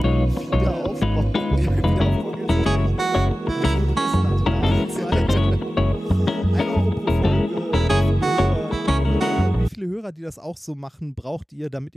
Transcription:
Already playing: tonewheel organ D#3 B3 C#4 F4
0.04 fingered electric bass B1, clean electric guitar G#3 D#4 F4 C#5
0.36 muted clean electric guitar stroke
0.52 fingered electric bass B1, clean electric guitar G#3 D#4 F4 C#5
0.69 muted clean electric guitar stroke
0.85 muted clean electric guitar stroke, muted fingered electric bass stroke
1.01 fingered electric bass G#1, clean electric guitar G#3 D#4 F4 B4
1.18 muted clean electric guitar stroke
1.34 clean electric guitar G#3 D#4 F4 B4
1.51 fingered electric bass C#2
1.66 fingered electric bass F#1, muted clean electric guitar stroke
1.83 fingered electric bass F1, clean electric guitar G#3 D#4 F4 B4
1.99 fingered electric bass F#1, tonewheel organ E3 G#3 A#3 F#4, clean electric guitar G#3 C#4 E4 A#4
2.33 muted clean electric guitar stroke
2.49 fingered electric bass E1, clean electric guitar G#3 C#4 E4 A#4, baritone saxophone E4
2.65 fingered electric bass F#1, clean electric guitar G#3 C#4 E4 C#5, baritone saxophone G#4
2.98 baritone saxophone F#4, muted clean electric guitar stroke
3.15 fingered electric bass F#1, clean electric guitar G#3 C#4 E4 C#5
3.31 muted clean electric guitar stroke
3.47 baritone saxophone E4, muted clean electric guitar stroke, muted fingered electric bass stroke
3.63 fingered electric bass C#2, clean electric guitar G#3 C#4 E4 A#4, baritone saxophone E4
3.80 muted clean electric guitar stroke
3.97 baritone saxophone C#4, muted clean electric guitar stroke
4.14 fingered electric bass F#2, muted clean electric guitar stroke
4.30 fingered electric bass F#1
4.46 fingered electric bass E1, clean electric guitar G#3 C#4 E4 A#4
4.62 fingered electric bass F#1, clean electric guitar G#3 C#4 E4 A#4
4.96 muted clean electric guitar stroke
5.12 fingered electric bass E1, clean electric guitar G#3 C#4 E4 A#4
5.28 fingered electric bass F#1, clean electric guitar G#3 C#4 E4 C#5
5.61 muted clean electric guitar stroke
5.77 fingered electric bass F#1, clean electric guitar G#3 C#4 E4 C#5
5.92 tonewheel organ G#4, muted clean electric guitar stroke
6.10 fingered electric bass F#2, muted clean electric guitar stroke
6.27 clean electric guitar G#3 C#4 E4 A#4
6.43 fingered electric bass F#2, muted clean electric guitar stroke
6.59 clean electric guitar G#3 C#4 E4 A#4
6.76 fingered electric bass F#2
6.92 muted clean electric guitar stroke
7.07 fingered electric bass E1, clean electric guitar G#3 C#4 E4 A#4
7.24 fingered electric bass F#1, clean electric guitar G#3 C#4 E4 A#4
7.57 muted clean electric guitar stroke
7.73 fingered electric bass E1, clean electric guitar G#3 C#4 E4 A#4, baritone saxophone E4
7.89 fingered electric bass F#1, clean electric guitar G#3 C#4 E4 C#5, baritone saxophone G#4
8.22 baritone saxophone F#4, muted clean electric guitar stroke
8.38 fingered electric bass F#1, clean electric guitar G#3 C#4 E4 C#5
8.55 muted clean electric guitar stroke
8.71 baritone saxophone E4, muted clean electric guitar stroke, muted fingered electric bass stroke
8.88 fingered electric bass C#2, clean electric guitar G#3 C#4 E4 A#4, baritone saxophone C#4
9.05 clean electric guitar G#3 C#4 E4 A#4
9.21 clean electric guitar G#3 C#4 E4 A#4, baritone saxophone F#4
9.38 fingered electric bass F#2
9.54 fingered electric bass A#1, muted clean electric guitar stroke

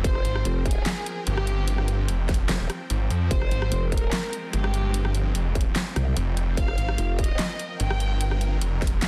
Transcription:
Already playing: supersaw synth F3 C4 G5
0.04 wobble bass F1, supersaw synth A#4, violin section C5, kick, closed hi-hat
0.15 cross-stick
0.25 detuned saw bass G#1, closed hi-hat
0.36 cross-stick
0.45 wobble bass F1, closed hi-hat
0.66 violin section G#4, kick, closed hi-hat
0.71 closed hi-hat
0.86 snare, clap, closed hi-hat
1.06 closed hi-hat
1.27 detuned saw bass G1, violin section G4, closed hi-hat
1.37 cross-stick
1.47 closed hi-hat
1.68 closed hi-hat
1.78 cross-stick
1.88 closed hi-hat
2.08 detuned saw bass F1, closed hi-hat
2.29 kick, snare, closed hi-hat
2.34 closed hi-hat
2.49 wobble bass F1, snare, clap, closed hi-hat
2.60 wobble bass D#1
2.70 cross-stick, closed hi-hat
2.90 detuned saw bass G#1, closed hi-hat
3.10 detuned saw bass F2, closed hi-hat
3.31 wobble bass F1, supersaw synth G#3, violin section C5, kick, closed hi-hat
3.42 cross-stick
3.51 detuned saw bass G#1, closed hi-hat
3.62 cross-stick
3.72 wobble bass F1, closed hi-hat
3.92 violin section A#4, kick, closed hi-hat
3.97 closed hi-hat
4.13 snare, clap, closed hi-hat
4.33 closed hi-hat
4.53 detuned saw bass G1, violin section G4, closed hi-hat
4.64 cross-stick
4.74 closed hi-hat
4.94 closed hi-hat
5.05 cross-stick
5.15 closed hi-hat
5.35 detuned saw bass F1, closed hi-hat
5.55 kick, closed hi-hat
5.61 closed hi-hat
5.76 snare, clap, closed hi-hat
5.96 wobble bass C2, cross-stick, closed hi-hat
6.17 detuned saw bass F1, closed hi-hat
6.37 closed hi-hat
6.57 wobble bass F1, supersaw synth A#4, violin section F5, kick, closed hi-hat
6.68 cross-stick
6.78 detuned saw bass G#1, closed hi-hat
6.89 cross-stick
6.98 wobble bass F1, closed hi-hat
7.19 violin section D#5, kick, closed hi-hat
7.24 closed hi-hat
7.39 snare, clap, closed hi-hat
7.59 closed hi-hat
7.80 detuned saw bass G1, violin section G5, closed hi-hat
7.91 cross-stick
8.00 closed hi-hat
8.21 closed hi-hat
8.31 cross-stick
8.41 closed hi-hat
8.61 detuned saw bass F1, closed hi-hat
8.82 kick, snare, closed hi-hat
8.87 closed hi-hat
9.02 snare, clap, closed hi-hat

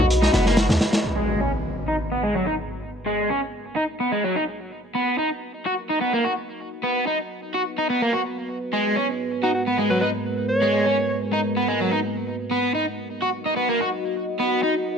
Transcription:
Already playing: 808-style bass B1, ambient pad F#4 D#5 B5
0.10 closed hi-hat
0.22 overdriven electric guitar D#4, snare
0.33 808-style bass F#1, overdriven electric guitar B3, snare, closed hi-hat, muted conga, high conga
0.46 overdriven electric guitar A#3, snare
0.57 overdriven electric guitar F#4, snare, closed hi-hat
0.69 808-style bass D#2, snare, closed hi-hat, high conga
0.81 snare, closed hi-hat
0.93 snare, closed hi-hat
1.04 ambient pad G#3 F#4 A#4 B4, impact
1.17 overdriven electric guitar G#3
1.41 overdriven electric guitar C#4
1.88 overdriven electric guitar D#4
2.12 overdriven electric guitar B3
2.23 overdriven electric guitar G#3
2.35 overdriven electric guitar F#3
2.47 overdriven electric guitar D#4
3.06 overdriven electric guitar G#3
3.30 overdriven electric guitar C#4
3.76 overdriven electric guitar D#4
4.00 overdriven electric guitar B3
4.12 overdriven electric guitar G#3
4.24 overdriven electric guitar F#3
4.36 overdriven electric guitar D#4
4.83 ambient pad A#4 D#5
4.95 overdriven electric guitar B3
5.19 overdriven electric guitar D#4
5.66 overdriven electric guitar F#4
5.89 overdriven electric guitar D#4
6.01 overdriven electric guitar B3
6.13 overdriven electric guitar A#3
6.24 overdriven electric guitar F#4
6.71 ambient pad B4
6.83 overdriven electric guitar B3
7.07 overdriven electric guitar D#4
7.54 overdriven electric guitar F#4
7.78 overdriven electric guitar D#4
7.90 overdriven electric guitar B3
8.02 overdriven electric guitar A#3
8.13 overdriven electric guitar F#4
8.60 ambient pad G#3 A#4
8.73 overdriven electric guitar G#3
8.96 overdriven electric guitar C#4
9.43 overdriven electric guitar D#4, alto saxophone F#4
9.55 alto saxophone F#4
9.68 overdriven electric guitar B3
9.78 overdriven electric guitar G#3
9.90 overdriven electric guitar F#3, alto saxophone B4
10.01 overdriven electric guitar D#4, alto saxophone B4
10.49 alto saxophone C#5
10.61 overdriven electric guitar G#3
10.85 overdriven electric guitar C#4
11.33 overdriven electric guitar D#4
11.56 overdriven electric guitar B3
11.68 overdriven electric guitar G#3
11.80 overdriven electric guitar F#3
11.91 overdriven electric guitar D#4
12.38 ambient pad F#4 D#5
12.51 overdriven electric guitar B3
12.75 overdriven electric guitar D#4
13.22 overdriven electric guitar F#4
13.46 overdriven electric guitar D#4
13.56 overdriven electric guitar B3
13.69 overdriven electric guitar A#3
13.81 overdriven electric guitar F#4
14.27 ambient pad B5
14.40 overdriven electric guitar B3
14.63 overdriven electric guitar D#4

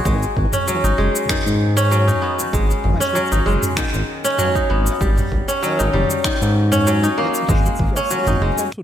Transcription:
Already playing: kora D#3 F#3 D#4 F#4 G#4
0.05 analog synth bass G#1, kora G#3, kick, cabasa
0.23 cabasa
0.37 analog synth bass G#1, kick
0.53 kora C#4, mid tom, cabasa
0.68 kora F#3, cabasa
0.84 analog synth bass G#1, kora D#4, cabasa
0.98 analog synth bass F#1, kora G#3
1.16 cabasa
1.29 kora D#3, finger snap, kick, mid tom, cabasa
1.46 analog synth bass G#2, cabasa
1.77 kora C#4, cabasa
1.91 kora F#3, cabasa
2.08 kora D#4, mid tom, cabasa
2.22 kora B3
2.39 cabasa
2.53 analog synth bass G#1, kora G#3, kick, cabasa
2.70 cabasa
2.84 analog synth bass G#1, mid tom
3.00 kora C#4, cabasa
3.15 kora F#3, cabasa
3.32 analog synth bass G#1, kora D#4, cabasa
3.46 analog synth bass F#1, kora G#3
3.62 mid tom, cabasa
3.77 kora D#3, finger snap, kick, cabasa
3.94 analog synth bass G#1, cabasa
4.24 kora C#4, cabasa
4.38 kora F#3, mid tom, cabasa
4.55 kora D#4, kick, cabasa
4.70 analog synth bass G#1, kora B3
4.87 cabasa
5.01 analog synth bass G#1, kora G3, kick, cabasa
5.17 mid tom, cabasa
5.32 analog synth bass G#1, kick
5.48 kora C#4, cabasa
5.63 kora F#3, cabasa
5.79 analog synth bass G#1, kora D#4, cabasa
5.93 analog synth bass F#1, kora G3, mid tom
6.10 cabasa
6.24 kora D#3, finger snap, kick, cabasa
6.42 analog synth bass G#2, cabasa
6.72 kora C#4, mid tom, cabasa
6.87 kora F#3, cabasa
7.03 kora D#4, cabasa
7.18 kora A#3
7.35 cabasa
7.49 analog synth bass G#1, kora G#3, kick, mid tom, cabasa
7.66 cabasa
7.79 analog synth bass G#1, kick
7.96 kora C#4, cabasa
8.11 kora F#3, cabasa
8.27 analog synth bass G#1, kora D#4, mid tom, cabasa
8.41 analog synth bass F#1, kora G#3
8.58 cabasa

